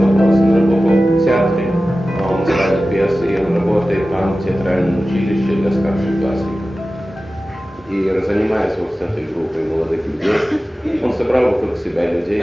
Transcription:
0, 0, Header, 1, 2, 480
1, 0, Start_track
1, 0, Key_signature, 0, "major"
1, 0, Tempo, 733496
1, 843, Time_signature, 6, 3, 24, 8
1, 843, Tempo, 797872
1, 1323, Tempo, 879765
1, 1803, Tempo, 956938
1, 2283, Tempo, 891530
1, 4683, Tempo, 857143
1, 6841, End_track
2, 0, Start_track
2, 0, Title_t, "Harp"
2, 0, Program_c, 0, 46
2, 0, Note_on_c, 0, 36, 55
2, 0, Note_on_c, 0, 43, 45
2, 0, Note_on_c, 0, 52, 44
2, 0, Note_on_c, 0, 55, 42
2, 0, Note_on_c, 0, 60, 37
2, 0, Note_on_c, 0, 64, 42
2, 0, Note_on_c, 0, 67, 41
2, 0, Note_on_c, 0, 79, 82
2, 108, Note_off_c, 0, 67, 0
2, 116, Note_on_c, 0, 67, 49
2, 121, Note_on_c, 0, 76, 68
2, 221, Note_off_c, 0, 64, 0
2, 228, Note_on_c, 0, 64, 46
2, 343, Note_off_c, 0, 67, 0
2, 350, Note_on_c, 0, 67, 45
2, 455, Note_off_c, 0, 64, 0
2, 463, Note_on_c, 0, 64, 49
2, 568, Note_off_c, 0, 55, 0
2, 574, Note_on_c, 0, 55, 47
2, 576, Note_on_c, 0, 71, 72
2, 694, Note_off_c, 0, 52, 0
2, 702, Note_on_c, 0, 52, 40
2, 824, Note_off_c, 0, 36, 0
2, 830, Note_on_c, 0, 36, 55
2, 835, Note_on_c, 0, 72, 63
2, 853, Note_off_c, 0, 55, 0
2, 854, Note_off_c, 0, 52, 0
2, 857, Note_off_c, 0, 64, 0
2, 857, Note_off_c, 0, 79, 0
2, 860, Note_off_c, 0, 43, 0
2, 861, Note_off_c, 0, 67, 0
2, 863, Note_off_c, 0, 76, 0
2, 953, Note_on_c, 0, 48, 41
2, 998, Note_off_c, 0, 71, 0
2, 1083, Note_on_c, 0, 53, 42
2, 1192, Note_off_c, 0, 48, 0
2, 1199, Note_on_c, 0, 48, 45
2, 1313, Note_off_c, 0, 60, 0
2, 1316, Note_on_c, 0, 71, 61
2, 1320, Note_on_c, 0, 60, 35
2, 1439, Note_on_c, 0, 65, 41
2, 1545, Note_off_c, 0, 60, 0
2, 1550, Note_on_c, 0, 60, 38
2, 1554, Note_on_c, 0, 69, 55
2, 1682, Note_off_c, 0, 65, 0
2, 1689, Note_on_c, 0, 65, 41
2, 1724, Note_off_c, 0, 71, 0
2, 1805, Note_off_c, 0, 60, 0
2, 1811, Note_on_c, 0, 60, 39
2, 1922, Note_off_c, 0, 65, 0
2, 1928, Note_on_c, 0, 65, 40
2, 2049, Note_off_c, 0, 53, 0
2, 2055, Note_on_c, 0, 53, 36
2, 2168, Note_off_c, 0, 48, 0
2, 2174, Note_on_c, 0, 48, 34
2, 2275, Note_off_c, 0, 36, 0
2, 2281, Note_off_c, 0, 72, 0
2, 2281, Note_on_c, 0, 36, 39
2, 2287, Note_on_c, 0, 72, 41
2, 2301, Note_off_c, 0, 69, 0
2, 2306, Note_off_c, 0, 48, 0
2, 2306, Note_off_c, 0, 65, 0
2, 2307, Note_off_c, 0, 53, 0
2, 2426, Note_on_c, 0, 43, 40
2, 2582, Note_on_c, 0, 48, 38
2, 2750, Note_on_c, 0, 52, 40
2, 2911, Note_on_c, 0, 55, 38
2, 3080, Note_off_c, 0, 60, 0
2, 3087, Note_on_c, 0, 60, 36
2, 3259, Note_on_c, 0, 64, 32
2, 3437, Note_on_c, 0, 67, 41
2, 3611, Note_off_c, 0, 72, 0
2, 3618, Note_on_c, 0, 72, 35
2, 3818, Note_on_c, 0, 76, 36
2, 4026, Note_on_c, 0, 79, 34
2, 4226, Note_on_c, 0, 84, 25
2, 4431, Note_on_c, 0, 88, 31
2, 4486, Note_off_c, 0, 36, 0
2, 4631, Note_off_c, 0, 43, 0
2, 4653, Note_on_c, 0, 91, 32
2, 4792, Note_off_c, 0, 48, 0
2, 4966, Note_off_c, 0, 52, 0
2, 5134, Note_off_c, 0, 55, 0
2, 5316, Note_off_c, 0, 60, 0
2, 5496, Note_off_c, 0, 64, 0
2, 5681, Note_off_c, 0, 67, 0
2, 5869, Note_off_c, 0, 72, 0
2, 5989, Note_off_c, 0, 76, 0
2, 5989, Note_off_c, 0, 88, 0
2, 5991, Note_off_c, 0, 91, 0
2, 5992, Note_off_c, 0, 84, 0
2, 5993, Note_off_c, 0, 79, 0
2, 6841, End_track
0, 0, End_of_file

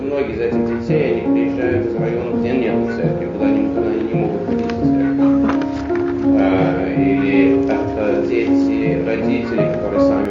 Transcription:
0, 0, Header, 1, 2, 480
1, 0, Start_track
1, 0, Key_signature, -5, "minor"
1, 0, Tempo, 729927
1, 335, Time_signature, 6, 3, 24, 8
1, 1296, Tempo, 712589
1, 4656, Tempo, 747198
1, 6773, End_track
2, 0, Start_track
2, 0, Title_t, "Felt piano"
2, 0, Program_c, 0, 0
2, 339, Note_on_c, 0, 46, 35
2, 441, Control_c, 0, 64, 127
2, 580, Note_on_c, 0, 53, 28
2, 823, Note_on_c, 0, 61, 32
2, 963, Note_off_c, 0, 53, 0
2, 1064, Note_on_c, 0, 65, 30
2, 1205, Note_off_c, 0, 61, 0
2, 1300, Note_on_c, 0, 53, 25
2, 1444, Note_off_c, 0, 65, 0
2, 1535, Note_on_c, 0, 58, 27
2, 1683, Note_off_c, 0, 53, 0
2, 1752, Note_off_c, 0, 46, 0
2, 1781, Note_on_c, 0, 46, 38
2, 1788, Control_c, 0, 64, 0
2, 1888, Control_c, 0, 64, 127
2, 1919, Note_off_c, 0, 58, 0
2, 2010, Note_on_c, 0, 53, 28
2, 2258, Note_on_c, 0, 61, 33
2, 2400, Note_off_c, 0, 53, 0
2, 2506, Note_on_c, 0, 65, 36
2, 2645, Note_off_c, 0, 61, 0
2, 2752, Note_on_c, 0, 53, 31
2, 2889, Note_off_c, 0, 65, 0
2, 2983, Note_on_c, 0, 58, 30
2, 3131, Note_off_c, 0, 53, 0
2, 3197, Note_off_c, 0, 46, 0
2, 3213, Note_on_c, 0, 49, 42
2, 3222, Note_off_c, 0, 58, 0
2, 3231, Control_c, 0, 64, 0
2, 3336, Control_c, 0, 64, 127
2, 3460, Note_on_c, 0, 61, 35
2, 3701, Note_on_c, 0, 63, 37
2, 3843, Note_off_c, 0, 61, 0
2, 3938, Note_on_c, 0, 65, 35
2, 4082, Note_off_c, 0, 63, 0
2, 4169, Note_on_c, 0, 61, 35
2, 4318, Note_off_c, 0, 65, 0
2, 4412, Note_on_c, 0, 53, 33
2, 4556, Note_off_c, 0, 61, 0
2, 4626, Note_off_c, 0, 49, 0
2, 4651, Note_on_c, 0, 49, 46
2, 4669, Control_c, 0, 64, 0
2, 4771, Control_c, 0, 64, 127
2, 4797, Note_off_c, 0, 53, 0
2, 4895, Note_on_c, 0, 61, 34
2, 5140, Note_on_c, 0, 63, 37
2, 5277, Note_off_c, 0, 61, 0
2, 5385, Note_on_c, 0, 65, 33
2, 5520, Note_off_c, 0, 63, 0
2, 5628, Note_on_c, 0, 61, 28
2, 5768, Note_off_c, 0, 65, 0
2, 5872, Note_on_c, 0, 53, 27
2, 6014, Note_off_c, 0, 61, 0
2, 6074, Note_off_c, 0, 49, 0
2, 6108, Note_off_c, 0, 53, 0
2, 6108, Note_on_c, 0, 46, 37
2, 6116, Control_c, 0, 64, 0
2, 6228, Control_c, 0, 64, 127
2, 6339, Note_on_c, 0, 75, 56
2, 6343, Note_on_c, 0, 53, 26
2, 6578, Note_off_c, 0, 75, 0
2, 6580, Note_on_c, 0, 73, 46
2, 6583, Note_on_c, 0, 61, 27
2, 6723, Note_off_c, 0, 53, 0
2, 6773, Note_off_c, 0, 46, 0
2, 6773, Note_off_c, 0, 61, 0
2, 6773, Note_off_c, 0, 73, 0
2, 6773, End_track
0, 0, End_of_file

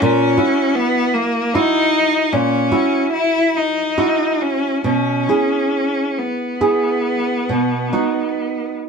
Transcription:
0, 0, Header, 1, 3, 480
1, 0, Start_track
1, 0, Tempo, 741656
1, 10, Time_signature, 12, 3, 24, 8
1, 490, Tempo, 791557
1, 1930, Tempo, 842697
1, 2410, Tempo, 879765
1, 4330, Tempo, 839161
1, 5125, End_track
2, 0, Start_track
2, 0, Title_t, "Nylon-string guitar"
2, 0, Program_c, 0, 24
2, 12, Note_on_c, 0, 46, 57
2, 238, Note_off_c, 0, 46, 0
2, 242, Note_on_c, 0, 66, 43
2, 243, Note_on_c, 0, 64, 37
2, 949, Note_off_c, 0, 64, 0
2, 949, Note_off_c, 0, 66, 0
2, 970, Note_on_c, 0, 66, 42
2, 972, Note_on_c, 0, 64, 34
2, 1416, Note_off_c, 0, 64, 0
2, 1416, Note_off_c, 0, 66, 0
2, 1442, Note_on_c, 0, 46, 44
2, 1674, Note_off_c, 0, 46, 0
2, 1679, Note_on_c, 0, 64, 36
2, 1679, Note_on_c, 0, 66, 40
2, 2385, Note_off_c, 0, 64, 0
2, 2385, Note_off_c, 0, 66, 0
2, 2411, Note_on_c, 0, 66, 34
2, 2413, Note_on_c, 0, 64, 31
2, 2866, Note_off_c, 0, 64, 0
2, 2866, Note_off_c, 0, 66, 0
2, 2884, Note_on_c, 0, 47, 34
2, 3122, Note_off_c, 0, 47, 0
2, 3127, Note_on_c, 0, 64, 27
2, 3130, Note_on_c, 0, 68, 33
2, 3829, Note_off_c, 0, 64, 0
2, 3830, Note_off_c, 0, 68, 0
2, 3847, Note_on_c, 0, 64, 26
2, 3849, Note_on_c, 0, 68, 31
2, 4307, Note_off_c, 0, 64, 0
2, 4307, Note_off_c, 0, 68, 0
2, 4330, Note_on_c, 0, 47, 33
2, 4567, Note_off_c, 0, 47, 0
2, 4578, Note_on_c, 0, 63, 28
2, 4581, Note_on_c, 0, 66, 29
2, 5125, Note_off_c, 0, 63, 0
2, 5125, Note_off_c, 0, 66, 0
2, 5125, End_track
3, 0, Start_track
3, 0, Title_t, "Cello"
3, 0, Program_c, 1, 42
3, 4, Note_on_c, 1, 61, 65
3, 487, Note_on_c, 1, 59, 69
3, 496, Note_off_c, 1, 61, 0
3, 722, Note_on_c, 1, 58, 59
3, 731, Note_off_c, 1, 59, 0
3, 965, Note_on_c, 1, 63, 65
3, 974, Note_off_c, 1, 58, 0
3, 1443, Note_on_c, 1, 61, 54
3, 1452, Note_off_c, 1, 63, 0
3, 1922, Note_off_c, 1, 61, 0
3, 1925, Note_on_c, 1, 64, 57
3, 2177, Note_on_c, 1, 63, 50
3, 2185, Note_off_c, 1, 64, 0
3, 2651, Note_on_c, 1, 61, 52
3, 2660, Note_off_c, 1, 63, 0
3, 2890, Note_off_c, 1, 61, 0
3, 2893, Note_on_c, 1, 61, 50
3, 3615, Note_on_c, 1, 59, 41
3, 3624, Note_off_c, 1, 61, 0
3, 5053, Note_off_c, 1, 59, 0
3, 5125, End_track
0, 0, End_of_file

